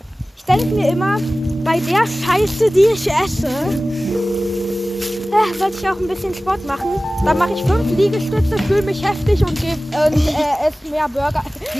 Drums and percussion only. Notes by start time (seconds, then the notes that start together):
7.67 kick, closed hi-hat
8.13 closed hi-hat
8.37 kick
8.57 finger snap, snare, closed hi-hat
9.03 closed hi-hat
9.27 kick, closed hi-hat
9.47 closed hi-hat
9.92 closed hi-hat
10.16 kick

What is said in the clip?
ich denke mir immer, bei der Scheiße, die ich esse, äh, sollte ich auch ein bisschen Sport machen. Dann mache ich fünf Liegestütze, fühle mich heftig und, geb, und äh, esse mehr Burger.